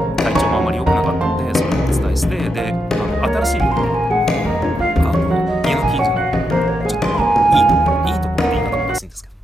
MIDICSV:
0, 0, Header, 1, 5, 480
1, 0, Start_track
1, 0, Key_signature, -5, "minor"
1, 0, Tempo, 341686
1, 1693, Time_signature, 4, 2, 24, 8
1, 12618, End_track
2, 0, Start_track
2, 0, Title_t, "Flute"
2, 0, Program_c, 0, 73
2, 4338, Note_on_c, 0, 75, 88
2, 4581, Note_on_c, 0, 73, 78
2, 4602, Note_off_c, 0, 75, 0
2, 4818, Note_on_c, 0, 77, 89
2, 4839, Note_off_c, 0, 73, 0
2, 5060, Note_on_c, 0, 80, 81
2, 5081, Note_off_c, 0, 77, 0
2, 5216, Note_on_c, 0, 84, 94
2, 5237, Note_off_c, 0, 80, 0
2, 5377, Note_on_c, 0, 82, 76
2, 5399, Note_off_c, 0, 84, 0
2, 5537, Note_on_c, 0, 80, 76
2, 5558, Note_off_c, 0, 82, 0
2, 5762, Note_on_c, 0, 78, 82
2, 5783, Note_off_c, 0, 80, 0
2, 6019, Note_on_c, 0, 77, 82
2, 6040, Note_off_c, 0, 78, 0
2, 6253, Note_off_c, 0, 77, 0
2, 6261, Note_on_c, 0, 75, 89
2, 6497, Note_on_c, 0, 73, 74
2, 6519, Note_off_c, 0, 75, 0
2, 6730, Note_off_c, 0, 73, 0
2, 6739, Note_on_c, 0, 77, 101
2, 6882, Note_off_c, 0, 77, 0
2, 7686, Note_on_c, 0, 75, 92
2, 7940, Note_on_c, 0, 77, 83
2, 7961, Note_off_c, 0, 75, 0
2, 8157, Note_off_c, 0, 77, 0
2, 8165, Note_on_c, 0, 80, 92
2, 8414, Note_on_c, 0, 78, 75
2, 8435, Note_off_c, 0, 80, 0
2, 8649, Note_on_c, 0, 77, 93
2, 8670, Note_off_c, 0, 78, 0
2, 8890, Note_on_c, 0, 75, 82
2, 8911, Note_off_c, 0, 77, 0
2, 9134, Note_on_c, 0, 72, 81
2, 9155, Note_off_c, 0, 75, 0
2, 9378, Note_on_c, 0, 73, 74
2, 9399, Note_off_c, 0, 72, 0
2, 9557, Note_on_c, 0, 77, 73
2, 9578, Note_off_c, 0, 73, 0
2, 9701, Note_on_c, 0, 80, 80
2, 9722, Note_off_c, 0, 77, 0
2, 9867, Note_on_c, 0, 84, 93
2, 9888, Note_off_c, 0, 80, 0
2, 10114, Note_on_c, 0, 80, 99
2, 10135, Note_off_c, 0, 84, 0
2, 11301, Note_off_c, 0, 80, 0
2, 11781, Note_on_c, 0, 78, 77
2, 12029, Note_on_c, 0, 77, 90
2, 12050, Note_off_c, 0, 78, 0
2, 12618, Note_off_c, 0, 77, 0
2, 12618, End_track
3, 0, Start_track
3, 0, Title_t, "Grand piano"
3, 0, Program_c, 1, 0
3, 0, Note_on_c, 1, 49, 58
3, 0, Note_on_c, 1, 56, 52
3, 0, Note_on_c, 1, 60, 62
3, 494, Note_on_c, 1, 80, 89
3, 496, Note_on_c, 1, 85, 106
3, 497, Note_on_c, 1, 82, 84
3, 501, Note_on_c, 1, 73, 88
3, 674, Note_off_c, 1, 49, 0
3, 678, Note_off_c, 1, 56, 0
3, 684, Note_off_c, 1, 60, 0
3, 714, Note_off_c, 1, 73, 0
3, 718, Note_on_c, 1, 53, 56
3, 725, Note_on_c, 1, 54, 57
3, 726, Note_off_c, 1, 80, 0
3, 727, Note_off_c, 1, 82, 0
3, 727, Note_off_c, 1, 85, 0
3, 729, Note_on_c, 1, 78, 66
3, 733, Note_on_c, 1, 61, 65
3, 735, Note_on_c, 1, 73, 52
3, 736, Note_on_c, 1, 75, 55
3, 739, Note_on_c, 1, 66, 53
3, 1044, Note_off_c, 1, 53, 0
3, 1047, Note_off_c, 1, 54, 0
3, 1052, Note_off_c, 1, 61, 0
3, 1177, Note_off_c, 1, 78, 0
3, 1180, Note_off_c, 1, 73, 0
3, 1181, Note_off_c, 1, 75, 0
3, 1182, Note_off_c, 1, 66, 0
3, 1213, Note_on_c, 1, 70, 70
3, 1213, Note_on_c, 1, 82, 97
3, 1216, Note_on_c, 1, 75, 80
3, 1220, Note_on_c, 1, 78, 77
3, 1659, Note_off_c, 1, 70, 0
3, 1659, Note_off_c, 1, 82, 0
3, 1661, Note_off_c, 1, 75, 0
3, 1663, Note_off_c, 1, 78, 0
3, 1682, Note_on_c, 1, 51, 56
3, 1689, Note_on_c, 1, 57, 50
3, 1696, Note_on_c, 1, 77, 74
3, 1697, Note_on_c, 1, 81, 85
3, 1697, Note_on_c, 1, 84, 101
3, 1698, Note_on_c, 1, 72, 76
3, 1700, Note_on_c, 1, 60, 67
3, 1839, Note_off_c, 1, 77, 0
3, 1840, Note_off_c, 1, 72, 0
3, 1840, Note_off_c, 1, 81, 0
3, 1840, Note_off_c, 1, 84, 0
3, 2371, Note_off_c, 1, 51, 0
3, 2375, Note_off_c, 1, 57, 0
3, 2381, Note_off_c, 1, 60, 0
3, 3614, Note_on_c, 1, 53, 77
3, 3618, Note_on_c, 1, 65, 72
3, 3621, Note_on_c, 1, 77, 79
3, 4008, Note_off_c, 1, 53, 0
3, 4011, Note_off_c, 1, 65, 0
3, 4012, Note_off_c, 1, 77, 0
3, 4088, Note_on_c, 1, 56, 66
3, 4095, Note_on_c, 1, 68, 66
3, 4099, Note_on_c, 1, 80, 71
3, 4484, Note_off_c, 1, 56, 0
3, 4489, Note_off_c, 1, 68, 0
3, 4491, Note_off_c, 1, 80, 0
3, 4562, Note_on_c, 1, 58, 72
3, 4564, Note_on_c, 1, 70, 67
3, 4572, Note_on_c, 1, 82, 73
3, 4764, Note_off_c, 1, 58, 0
3, 4765, Note_off_c, 1, 70, 0
3, 4770, Note_off_c, 1, 82, 0
3, 4807, Note_on_c, 1, 65, 77
3, 4811, Note_on_c, 1, 77, 76
3, 4814, Note_on_c, 1, 89, 75
3, 5204, Note_off_c, 1, 65, 0
3, 5206, Note_off_c, 1, 77, 0
3, 5208, Note_off_c, 1, 89, 0
3, 5288, Note_on_c, 1, 58, 73
3, 5290, Note_on_c, 1, 70, 74
3, 5294, Note_on_c, 1, 82, 69
3, 5684, Note_off_c, 1, 58, 0
3, 5686, Note_off_c, 1, 70, 0
3, 5688, Note_off_c, 1, 82, 0
3, 5767, Note_on_c, 1, 56, 75
3, 5777, Note_on_c, 1, 68, 75
3, 5782, Note_on_c, 1, 80, 75
3, 6164, Note_off_c, 1, 56, 0
3, 6170, Note_off_c, 1, 68, 0
3, 6173, Note_off_c, 1, 80, 0
3, 6254, Note_on_c, 1, 58, 71
3, 6258, Note_on_c, 1, 70, 72
3, 6263, Note_on_c, 1, 82, 66
3, 6648, Note_off_c, 1, 58, 0
3, 6651, Note_off_c, 1, 70, 0
3, 6653, Note_off_c, 1, 82, 0
3, 6743, Note_on_c, 1, 65, 80
3, 6745, Note_on_c, 1, 77, 80
3, 6753, Note_on_c, 1, 89, 75
3, 7133, Note_off_c, 1, 65, 0
3, 7135, Note_off_c, 1, 77, 0
3, 7139, Note_off_c, 1, 89, 0
3, 7217, Note_on_c, 1, 61, 69
3, 7220, Note_on_c, 1, 73, 71
3, 7228, Note_on_c, 1, 85, 70
3, 7413, Note_off_c, 1, 61, 0
3, 7415, Note_off_c, 1, 73, 0
3, 7419, Note_off_c, 1, 85, 0
3, 7449, Note_on_c, 1, 54, 79
3, 7455, Note_on_c, 1, 66, 77
3, 7460, Note_on_c, 1, 78, 79
3, 7845, Note_off_c, 1, 54, 0
3, 7849, Note_off_c, 1, 66, 0
3, 7852, Note_off_c, 1, 78, 0
3, 7935, Note_on_c, 1, 58, 67
3, 7942, Note_on_c, 1, 70, 74
3, 7946, Note_on_c, 1, 82, 75
3, 8328, Note_off_c, 1, 58, 0
3, 8332, Note_off_c, 1, 70, 0
3, 8335, Note_off_c, 1, 82, 0
3, 8405, Note_on_c, 1, 61, 75
3, 8408, Note_on_c, 1, 73, 69
3, 8412, Note_on_c, 1, 85, 74
3, 8606, Note_off_c, 1, 61, 0
3, 8607, Note_off_c, 1, 73, 0
3, 8610, Note_off_c, 1, 85, 0
3, 8649, Note_on_c, 1, 66, 80
3, 8658, Note_on_c, 1, 78, 75
3, 8660, Note_on_c, 1, 90, 81
3, 9044, Note_off_c, 1, 66, 0
3, 9050, Note_off_c, 1, 78, 0
3, 9051, Note_off_c, 1, 90, 0
3, 9143, Note_on_c, 1, 58, 73
3, 9144, Note_on_c, 1, 70, 73
3, 9155, Note_on_c, 1, 82, 78
3, 9533, Note_off_c, 1, 58, 0
3, 9533, Note_off_c, 1, 70, 0
3, 9539, Note_off_c, 1, 82, 0
3, 9622, Note_on_c, 1, 56, 73
3, 9625, Note_on_c, 1, 68, 77
3, 9634, Note_on_c, 1, 80, 73
3, 10011, Note_off_c, 1, 56, 0
3, 10013, Note_off_c, 1, 68, 0
3, 10018, Note_off_c, 1, 80, 0
3, 10102, Note_on_c, 1, 58, 70
3, 10103, Note_on_c, 1, 70, 75
3, 10107, Note_on_c, 1, 82, 69
3, 10491, Note_off_c, 1, 58, 0
3, 10492, Note_off_c, 1, 70, 0
3, 10494, Note_off_c, 1, 82, 0
3, 10587, Note_on_c, 1, 65, 73
3, 10587, Note_on_c, 1, 77, 73
3, 10595, Note_on_c, 1, 89, 83
3, 10974, Note_off_c, 1, 65, 0
3, 10974, Note_off_c, 1, 77, 0
3, 10979, Note_off_c, 1, 89, 0
3, 11057, Note_on_c, 1, 61, 71
3, 11063, Note_on_c, 1, 73, 65
3, 11067, Note_on_c, 1, 85, 71
3, 11251, Note_off_c, 1, 61, 0
3, 11254, Note_off_c, 1, 73, 0
3, 11257, Note_off_c, 1, 85, 0
3, 11295, Note_on_c, 1, 54, 81
3, 11303, Note_on_c, 1, 66, 73
3, 11305, Note_on_c, 1, 78, 78
3, 11686, Note_off_c, 1, 54, 0
3, 11691, Note_off_c, 1, 66, 0
3, 11692, Note_off_c, 1, 78, 0
3, 11775, Note_on_c, 1, 58, 71
3, 11783, Note_on_c, 1, 70, 77
3, 11785, Note_on_c, 1, 82, 75
3, 12166, Note_off_c, 1, 58, 0
3, 12170, Note_off_c, 1, 70, 0
3, 12171, Note_off_c, 1, 82, 0
3, 12249, Note_on_c, 1, 61, 72
3, 12253, Note_on_c, 1, 73, 74
3, 12262, Note_on_c, 1, 85, 73
3, 12446, Note_off_c, 1, 61, 0
3, 12448, Note_off_c, 1, 73, 0
3, 12453, Note_off_c, 1, 85, 0
3, 12483, Note_on_c, 1, 66, 78
3, 12487, Note_on_c, 1, 78, 75
3, 12489, Note_on_c, 1, 90, 77
3, 12618, Note_off_c, 1, 66, 0
3, 12618, Note_off_c, 1, 78, 0
3, 12618, Note_off_c, 1, 90, 0
3, 12618, End_track
4, 0, Start_track
4, 0, Title_t, "Upright bass"
4, 0, Program_c, 2, 32
4, 0, Note_on_c, 2, 34, 89
4, 410, Note_off_c, 2, 34, 0
4, 489, Note_on_c, 2, 39, 93
4, 1161, Note_off_c, 2, 39, 0
4, 1215, Note_on_c, 2, 41, 93
4, 2334, Note_off_c, 2, 41, 0
4, 2413, Note_on_c, 2, 36, 92
4, 2860, Note_off_c, 2, 36, 0
4, 2885, Note_on_c, 2, 36, 71
4, 3113, Note_off_c, 2, 36, 0
4, 3135, Note_on_c, 2, 34, 95
4, 4255, Note_off_c, 2, 34, 0
4, 4327, Note_on_c, 2, 37, 83
4, 5000, Note_off_c, 2, 37, 0
4, 5050, Note_on_c, 2, 34, 95
4, 6173, Note_off_c, 2, 34, 0
4, 6245, Note_on_c, 2, 41, 84
4, 6697, Note_off_c, 2, 41, 0
4, 6729, Note_on_c, 2, 41, 75
4, 6955, Note_off_c, 2, 41, 0
4, 6970, Note_on_c, 2, 39, 94
4, 8092, Note_off_c, 2, 39, 0
4, 8177, Note_on_c, 2, 34, 90
4, 8845, Note_off_c, 2, 34, 0
4, 8897, Note_on_c, 2, 34, 93
4, 10014, Note_off_c, 2, 34, 0
4, 10089, Note_on_c, 2, 41, 81
4, 10536, Note_off_c, 2, 41, 0
4, 10564, Note_on_c, 2, 41, 73
4, 10790, Note_off_c, 2, 41, 0
4, 10798, Note_on_c, 2, 39, 89
4, 11922, Note_off_c, 2, 39, 0
4, 12006, Note_on_c, 2, 34, 82
4, 12618, Note_off_c, 2, 34, 0
4, 12618, End_track
5, 0, Start_track
5, 0, Title_t, "Drums"
5, 25, Note_on_c, 9, 63, 34
5, 166, Note_off_c, 9, 63, 0
5, 257, Note_on_c, 9, 63, 107
5, 397, Note_off_c, 9, 63, 0
5, 497, Note_on_c, 9, 63, 94
5, 638, Note_off_c, 9, 63, 0
5, 744, Note_on_c, 9, 63, 37
5, 884, Note_off_c, 9, 63, 0
5, 985, Note_on_c, 9, 63, 35
5, 1126, Note_off_c, 9, 63, 0
5, 1222, Note_on_c, 9, 63, 90
5, 1362, Note_off_c, 9, 63, 0
5, 1459, Note_on_c, 9, 63, 80
5, 1599, Note_off_c, 9, 63, 0
5, 1707, Note_on_c, 9, 63, 34
5, 1847, Note_off_c, 9, 63, 0
5, 1932, Note_on_c, 9, 63, 33
5, 2072, Note_off_c, 9, 63, 0
5, 2177, Note_on_c, 9, 63, 99
5, 2318, Note_off_c, 9, 63, 0
5, 2410, Note_on_c, 9, 63, 87
5, 2551, Note_off_c, 9, 63, 0
5, 2653, Note_on_c, 9, 63, 37
5, 2653, Note_on_c, 9, 64, 88
5, 2794, Note_off_c, 9, 63, 0
5, 2794, Note_off_c, 9, 64, 0
5, 2890, Note_on_c, 9, 63, 35
5, 3030, Note_off_c, 9, 63, 0
5, 3125, Note_on_c, 9, 63, 79
5, 3265, Note_off_c, 9, 63, 0
5, 3367, Note_on_c, 9, 63, 80
5, 3507, Note_off_c, 9, 63, 0
5, 3606, Note_on_c, 9, 63, 32
5, 3746, Note_off_c, 9, 63, 0
5, 3847, Note_on_c, 9, 63, 33
5, 3987, Note_off_c, 9, 63, 0
5, 4087, Note_on_c, 9, 63, 90
5, 4227, Note_off_c, 9, 63, 0
5, 4573, Note_on_c, 9, 63, 33
5, 4714, Note_off_c, 9, 63, 0
5, 4811, Note_on_c, 9, 63, 36
5, 4952, Note_off_c, 9, 63, 0
5, 5053, Note_on_c, 9, 63, 75
5, 5193, Note_off_c, 9, 63, 0
5, 5293, Note_on_c, 9, 63, 78
5, 5434, Note_off_c, 9, 63, 0
5, 5538, Note_on_c, 9, 63, 32
5, 5678, Note_off_c, 9, 63, 0
5, 5772, Note_on_c, 9, 63, 34
5, 5913, Note_off_c, 9, 63, 0
5, 6010, Note_on_c, 9, 63, 100
5, 6150, Note_off_c, 9, 63, 0
5, 6255, Note_on_c, 9, 63, 35
5, 6395, Note_off_c, 9, 63, 0
5, 6492, Note_on_c, 9, 63, 35
5, 6492, Note_on_c, 9, 64, 83
5, 6633, Note_off_c, 9, 63, 0
5, 6633, Note_off_c, 9, 64, 0
5, 6739, Note_on_c, 9, 63, 36
5, 6879, Note_off_c, 9, 63, 0
5, 6965, Note_on_c, 9, 63, 79
5, 7106, Note_off_c, 9, 63, 0
5, 7211, Note_on_c, 9, 63, 86
5, 7351, Note_off_c, 9, 63, 0
5, 7450, Note_on_c, 9, 63, 34
5, 7591, Note_off_c, 9, 63, 0
5, 7696, Note_on_c, 9, 63, 34
5, 7837, Note_off_c, 9, 63, 0
5, 7925, Note_on_c, 9, 63, 91
5, 8065, Note_off_c, 9, 63, 0
5, 8413, Note_on_c, 9, 63, 34
5, 8554, Note_off_c, 9, 63, 0
5, 8656, Note_on_c, 9, 63, 36
5, 8796, Note_off_c, 9, 63, 0
5, 8893, Note_on_c, 9, 63, 86
5, 9034, Note_off_c, 9, 63, 0
5, 9132, Note_on_c, 9, 63, 84
5, 9272, Note_off_c, 9, 63, 0
5, 9380, Note_on_c, 9, 63, 34
5, 9520, Note_off_c, 9, 63, 0
5, 9619, Note_on_c, 9, 63, 34
5, 9760, Note_off_c, 9, 63, 0
5, 9861, Note_on_c, 9, 63, 92
5, 10002, Note_off_c, 9, 63, 0
5, 10101, Note_on_c, 9, 63, 34
5, 10241, Note_off_c, 9, 63, 0
5, 10338, Note_on_c, 9, 63, 34
5, 10338, Note_on_c, 9, 64, 82
5, 10479, Note_off_c, 9, 63, 0
5, 10479, Note_off_c, 9, 64, 0
5, 10567, Note_on_c, 9, 63, 39
5, 10567, Note_on_c, 9, 64, 77
5, 10708, Note_off_c, 9, 63, 0
5, 10708, Note_off_c, 9, 64, 0
5, 10809, Note_on_c, 9, 63, 83
5, 10949, Note_off_c, 9, 63, 0
5, 11042, Note_on_c, 9, 63, 83
5, 11182, Note_off_c, 9, 63, 0
5, 11285, Note_on_c, 9, 63, 31
5, 11426, Note_off_c, 9, 63, 0
5, 11534, Note_on_c, 9, 63, 35
5, 11675, Note_off_c, 9, 63, 0
5, 11777, Note_on_c, 9, 63, 96
5, 11917, Note_off_c, 9, 63, 0
5, 12254, Note_on_c, 9, 63, 35
5, 12394, Note_off_c, 9, 63, 0
5, 12491, Note_on_c, 9, 63, 36
5, 12618, Note_off_c, 9, 63, 0
5, 12618, End_track
0, 0, End_of_file